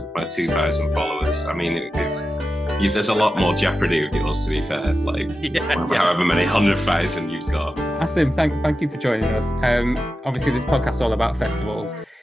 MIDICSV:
0, 0, Header, 1, 5, 480
1, 0, Start_track
1, 0, Key_signature, 1, "major"
1, 0, Tempo, 728155
1, 317, Time_signature, 4, 2, 24, 8
1, 7937, End_track
2, 0, Start_track
2, 0, Title_t, "Ukulele"
2, 0, Program_c, 0, 24
2, 0, Note_on_c, 0, 64, 65
2, 0, Note_on_c, 0, 67, 66
2, 0, Note_on_c, 0, 71, 79
2, 0, Note_on_c, 0, 76, 77
2, 113, Note_off_c, 0, 76, 0
2, 121, Note_off_c, 0, 71, 0
2, 121, Note_on_c, 0, 76, 54
2, 124, Note_off_c, 0, 64, 0
2, 125, Note_off_c, 0, 67, 0
2, 129, Note_on_c, 0, 71, 49
2, 132, Note_on_c, 0, 64, 46
2, 305, Note_off_c, 0, 71, 0
2, 312, Note_off_c, 0, 64, 0
2, 313, Note_on_c, 0, 71, 85
2, 314, Note_off_c, 0, 76, 0
2, 315, Note_on_c, 0, 62, 84
2, 320, Note_on_c, 0, 67, 82
2, 323, Note_on_c, 0, 74, 93
2, 596, Note_off_c, 0, 74, 0
2, 603, Note_on_c, 0, 74, 50
2, 604, Note_off_c, 0, 71, 0
2, 605, Note_off_c, 0, 62, 0
2, 605, Note_off_c, 0, 67, 0
2, 613, Note_on_c, 0, 67, 43
2, 615, Note_on_c, 0, 62, 42
2, 795, Note_off_c, 0, 74, 0
2, 796, Note_on_c, 0, 71, 63
2, 797, Note_off_c, 0, 62, 0
2, 800, Note_off_c, 0, 67, 0
2, 804, Note_on_c, 0, 62, 53
2, 808, Note_on_c, 0, 67, 65
2, 809, Note_on_c, 0, 74, 60
2, 1077, Note_off_c, 0, 74, 0
2, 1085, Note_off_c, 0, 71, 0
2, 1085, Note_on_c, 0, 74, 58
2, 1086, Note_off_c, 0, 67, 0
2, 1089, Note_off_c, 0, 62, 0
2, 1093, Note_on_c, 0, 67, 46
2, 1100, Note_on_c, 0, 62, 44
2, 1269, Note_off_c, 0, 62, 0
2, 1274, Note_on_c, 0, 69, 73
2, 1276, Note_off_c, 0, 74, 0
2, 1277, Note_on_c, 0, 62, 65
2, 1278, Note_off_c, 0, 67, 0
2, 1280, Note_on_c, 0, 66, 73
2, 1284, Note_on_c, 0, 74, 75
2, 1752, Note_off_c, 0, 69, 0
2, 1755, Note_on_c, 0, 69, 55
2, 1758, Note_off_c, 0, 66, 0
2, 1760, Note_off_c, 0, 62, 0
2, 1763, Note_on_c, 0, 62, 55
2, 1766, Note_on_c, 0, 66, 72
2, 1767, Note_off_c, 0, 74, 0
2, 1770, Note_on_c, 0, 74, 68
2, 2033, Note_off_c, 0, 74, 0
2, 2039, Note_off_c, 0, 66, 0
2, 2041, Note_on_c, 0, 74, 46
2, 2044, Note_off_c, 0, 69, 0
2, 2046, Note_off_c, 0, 62, 0
2, 2047, Note_on_c, 0, 66, 49
2, 2054, Note_on_c, 0, 62, 41
2, 2223, Note_off_c, 0, 62, 0
2, 2228, Note_on_c, 0, 71, 77
2, 2231, Note_off_c, 0, 66, 0
2, 2231, Note_on_c, 0, 62, 81
2, 2233, Note_off_c, 0, 74, 0
2, 2233, Note_on_c, 0, 67, 91
2, 2239, Note_on_c, 0, 69, 83
2, 2514, Note_off_c, 0, 69, 0
2, 2521, Note_off_c, 0, 67, 0
2, 2521, Note_off_c, 0, 71, 0
2, 2522, Note_off_c, 0, 62, 0
2, 2522, Note_on_c, 0, 69, 55
2, 2528, Note_on_c, 0, 67, 44
2, 2535, Note_on_c, 0, 62, 44
2, 2710, Note_off_c, 0, 62, 0
2, 2710, Note_off_c, 0, 69, 0
2, 2712, Note_on_c, 0, 71, 59
2, 2717, Note_off_c, 0, 67, 0
2, 2718, Note_on_c, 0, 62, 67
2, 2724, Note_on_c, 0, 69, 66
2, 2992, Note_off_c, 0, 69, 0
2, 2997, Note_off_c, 0, 71, 0
2, 3000, Note_on_c, 0, 69, 61
2, 3003, Note_off_c, 0, 62, 0
2, 3006, Note_on_c, 0, 67, 51
2, 3011, Note_on_c, 0, 62, 44
2, 3673, Note_off_c, 0, 67, 0
2, 3676, Note_on_c, 0, 71, 57
2, 3677, Note_off_c, 0, 62, 0
2, 3680, Note_on_c, 0, 62, 66
2, 3683, Note_off_c, 0, 69, 0
2, 3683, Note_on_c, 0, 67, 67
2, 3686, Note_on_c, 0, 69, 73
2, 3954, Note_off_c, 0, 69, 0
2, 3962, Note_on_c, 0, 69, 53
2, 3964, Note_off_c, 0, 71, 0
2, 3966, Note_off_c, 0, 62, 0
2, 3966, Note_off_c, 0, 67, 0
2, 3974, Note_on_c, 0, 67, 50
2, 3977, Note_on_c, 0, 62, 43
2, 4148, Note_off_c, 0, 62, 0
2, 4152, Note_off_c, 0, 67, 0
2, 4154, Note_off_c, 0, 69, 0
2, 4155, Note_on_c, 0, 71, 73
2, 4156, Note_on_c, 0, 62, 81
2, 4160, Note_on_c, 0, 67, 72
2, 4163, Note_on_c, 0, 69, 85
2, 4632, Note_off_c, 0, 62, 0
2, 4633, Note_off_c, 0, 71, 0
2, 4635, Note_on_c, 0, 71, 48
2, 4639, Note_off_c, 0, 67, 0
2, 4639, Note_off_c, 0, 69, 0
2, 4640, Note_on_c, 0, 62, 52
2, 4641, Note_on_c, 0, 67, 56
2, 4647, Note_on_c, 0, 69, 59
2, 4915, Note_off_c, 0, 69, 0
2, 4922, Note_off_c, 0, 67, 0
2, 4923, Note_on_c, 0, 69, 42
2, 4924, Note_off_c, 0, 71, 0
2, 4926, Note_off_c, 0, 62, 0
2, 4930, Note_on_c, 0, 67, 47
2, 4935, Note_on_c, 0, 62, 40
2, 5107, Note_off_c, 0, 62, 0
2, 5113, Note_off_c, 0, 67, 0
2, 5114, Note_off_c, 0, 69, 0
2, 5115, Note_on_c, 0, 62, 69
2, 5116, Note_on_c, 0, 71, 65
2, 5122, Note_on_c, 0, 67, 82
2, 5123, Note_on_c, 0, 69, 77
2, 5588, Note_off_c, 0, 71, 0
2, 5589, Note_off_c, 0, 62, 0
2, 5591, Note_on_c, 0, 71, 58
2, 5596, Note_off_c, 0, 69, 0
2, 5597, Note_off_c, 0, 67, 0
2, 5597, Note_on_c, 0, 62, 58
2, 5600, Note_on_c, 0, 67, 56
2, 5604, Note_on_c, 0, 69, 63
2, 5872, Note_off_c, 0, 69, 0
2, 5880, Note_off_c, 0, 67, 0
2, 5880, Note_on_c, 0, 69, 51
2, 5882, Note_off_c, 0, 71, 0
2, 5885, Note_off_c, 0, 62, 0
2, 5888, Note_on_c, 0, 67, 39
2, 5897, Note_on_c, 0, 62, 43
2, 6064, Note_off_c, 0, 67, 0
2, 6071, Note_off_c, 0, 62, 0
2, 6072, Note_on_c, 0, 67, 84
2, 6073, Note_off_c, 0, 69, 0
2, 6073, Note_on_c, 0, 64, 84
2, 6078, Note_on_c, 0, 71, 77
2, 6079, Note_on_c, 0, 76, 85
2, 6547, Note_off_c, 0, 67, 0
2, 6549, Note_on_c, 0, 67, 52
2, 6551, Note_off_c, 0, 64, 0
2, 6554, Note_off_c, 0, 71, 0
2, 6554, Note_on_c, 0, 64, 54
2, 6557, Note_on_c, 0, 71, 57
2, 6560, Note_off_c, 0, 76, 0
2, 6563, Note_on_c, 0, 76, 57
2, 6836, Note_off_c, 0, 76, 0
2, 6842, Note_off_c, 0, 67, 0
2, 6843, Note_off_c, 0, 71, 0
2, 6844, Note_off_c, 0, 64, 0
2, 6844, Note_on_c, 0, 76, 43
2, 6851, Note_on_c, 0, 71, 42
2, 6856, Note_on_c, 0, 64, 41
2, 7030, Note_off_c, 0, 64, 0
2, 7034, Note_off_c, 0, 71, 0
2, 7034, Note_off_c, 0, 76, 0
2, 7036, Note_on_c, 0, 67, 74
2, 7038, Note_on_c, 0, 64, 82
2, 7042, Note_on_c, 0, 71, 85
2, 7042, Note_on_c, 0, 76, 87
2, 7510, Note_off_c, 0, 67, 0
2, 7512, Note_on_c, 0, 67, 61
2, 7515, Note_off_c, 0, 64, 0
2, 7517, Note_on_c, 0, 64, 58
2, 7518, Note_off_c, 0, 71, 0
2, 7521, Note_off_c, 0, 76, 0
2, 7521, Note_on_c, 0, 71, 64
2, 7524, Note_on_c, 0, 76, 60
2, 7786, Note_off_c, 0, 76, 0
2, 7793, Note_off_c, 0, 71, 0
2, 7794, Note_on_c, 0, 76, 47
2, 7801, Note_off_c, 0, 64, 0
2, 7801, Note_on_c, 0, 71, 42
2, 7805, Note_off_c, 0, 67, 0
2, 7809, Note_on_c, 0, 64, 41
2, 7937, Note_off_c, 0, 64, 0
2, 7937, Note_off_c, 0, 71, 0
2, 7937, Note_off_c, 0, 76, 0
2, 7937, End_track
3, 0, Start_track
3, 0, Title_t, "Steel-string acoustic guitar"
3, 0, Program_c, 1, 25
3, 119, Note_on_c, 1, 66, 80
3, 314, Note_off_c, 1, 66, 0
3, 317, Note_on_c, 1, 67, 88
3, 1278, Note_off_c, 1, 67, 0
3, 1281, Note_on_c, 1, 69, 82
3, 2238, Note_off_c, 1, 69, 0
3, 2241, Note_on_c, 1, 67, 91
3, 2716, Note_off_c, 1, 67, 0
3, 2718, Note_on_c, 1, 66, 85
3, 3004, Note_off_c, 1, 66, 0
3, 3007, Note_on_c, 1, 64, 75
3, 3192, Note_on_c, 1, 62, 74
3, 3202, Note_off_c, 1, 64, 0
3, 3487, Note_on_c, 1, 67, 74
3, 3491, Note_off_c, 1, 62, 0
3, 3939, Note_off_c, 1, 67, 0
3, 7937, End_track
4, 0, Start_track
4, 0, Title_t, "Resonator guitar played with a steel bar"
4, 0, Program_c, 2, 25
4, 336, Note_on_c, 2, 67, 75
4, 345, Note_on_c, 2, 74, 94
4, 596, Note_off_c, 2, 67, 0
4, 628, Note_off_c, 2, 74, 0
4, 629, Note_on_c, 2, 69, 74
4, 636, Note_on_c, 2, 78, 95
4, 795, Note_off_c, 2, 69, 0
4, 817, Note_off_c, 2, 78, 0
4, 822, Note_on_c, 2, 67, 70
4, 830, Note_on_c, 2, 76, 95
4, 1186, Note_off_c, 2, 76, 0
4, 1186, Note_on_c, 2, 74, 95
4, 1263, Note_off_c, 2, 67, 0
4, 1297, Note_off_c, 2, 74, 0
4, 1297, Note_on_c, 2, 66, 67
4, 1299, Note_on_c, 2, 75, 89
4, 1412, Note_off_c, 2, 75, 0
4, 1412, Note_on_c, 2, 74, 89
4, 1556, Note_off_c, 2, 66, 0
4, 1582, Note_on_c, 2, 71, 89
4, 1585, Note_off_c, 2, 74, 0
4, 1585, Note_on_c, 2, 62, 68
4, 1753, Note_off_c, 2, 62, 0
4, 1769, Note_off_c, 2, 71, 0
4, 1772, Note_on_c, 2, 66, 60
4, 1775, Note_on_c, 2, 71, 82
4, 1848, Note_off_c, 2, 71, 0
4, 1848, Note_on_c, 2, 72, 82
4, 2034, Note_off_c, 2, 66, 0
4, 2062, Note_off_c, 2, 72, 0
4, 2065, Note_on_c, 2, 71, 76
4, 2068, Note_on_c, 2, 62, 62
4, 3689, Note_on_c, 2, 59, 76
4, 3692, Note_on_c, 2, 50, 58
4, 3948, Note_off_c, 2, 71, 0
4, 3949, Note_off_c, 2, 62, 0
4, 4137, Note_off_c, 2, 50, 0
4, 4165, Note_on_c, 2, 62, 74
4, 4174, Note_on_c, 2, 55, 60
4, 4176, Note_off_c, 2, 59, 0
4, 4434, Note_off_c, 2, 55, 0
4, 4444, Note_off_c, 2, 62, 0
4, 4447, Note_on_c, 2, 64, 77
4, 4450, Note_on_c, 2, 55, 64
4, 4625, Note_off_c, 2, 55, 0
4, 4641, Note_off_c, 2, 64, 0
4, 4647, Note_on_c, 2, 62, 81
4, 4650, Note_on_c, 2, 55, 60
4, 5096, Note_off_c, 2, 55, 0
4, 5114, Note_off_c, 2, 62, 0
4, 5121, Note_on_c, 2, 62, 79
4, 5125, Note_on_c, 2, 55, 62
4, 6054, Note_off_c, 2, 55, 0
4, 6078, Note_off_c, 2, 62, 0
4, 6081, Note_on_c, 2, 59, 82
4, 6086, Note_on_c, 2, 52, 65
4, 6535, Note_off_c, 2, 52, 0
4, 6567, Note_on_c, 2, 57, 76
4, 6571, Note_on_c, 2, 52, 62
4, 6573, Note_off_c, 2, 59, 0
4, 6643, Note_off_c, 2, 57, 0
4, 6647, Note_off_c, 2, 52, 0
4, 6864, Note_on_c, 2, 59, 91
4, 6869, Note_on_c, 2, 50, 70
4, 7503, Note_off_c, 2, 50, 0
4, 7533, Note_off_c, 2, 59, 0
4, 7542, Note_on_c, 2, 52, 63
4, 7543, Note_on_c, 2, 59, 78
4, 7899, Note_off_c, 2, 59, 0
4, 7899, Note_on_c, 2, 57, 78
4, 7937, Note_off_c, 2, 52, 0
4, 7937, Note_off_c, 2, 57, 0
4, 7937, End_track
5, 0, Start_track
5, 0, Title_t, "Upright bass"
5, 0, Program_c, 3, 32
5, 318, Note_on_c, 3, 38, 103
5, 629, Note_off_c, 3, 38, 0
5, 798, Note_on_c, 3, 38, 90
5, 1110, Note_off_c, 3, 38, 0
5, 1280, Note_on_c, 3, 38, 87
5, 1902, Note_off_c, 3, 38, 0
5, 2240, Note_on_c, 3, 31, 98
5, 2550, Note_off_c, 3, 31, 0
5, 2717, Note_on_c, 3, 31, 89
5, 3028, Note_off_c, 3, 31, 0
5, 3199, Note_on_c, 3, 38, 92
5, 3822, Note_off_c, 3, 38, 0
5, 4157, Note_on_c, 3, 31, 102
5, 4656, Note_off_c, 3, 31, 0
5, 4924, Note_on_c, 3, 38, 87
5, 5048, Note_off_c, 3, 38, 0
5, 5119, Note_on_c, 3, 38, 87
5, 5742, Note_off_c, 3, 38, 0
5, 6074, Note_on_c, 3, 28, 96
5, 6575, Note_off_c, 3, 28, 0
5, 6844, Note_on_c, 3, 35, 89
5, 6969, Note_off_c, 3, 35, 0
5, 7036, Note_on_c, 3, 35, 87
5, 7661, Note_off_c, 3, 35, 0
5, 7937, End_track
0, 0, End_of_file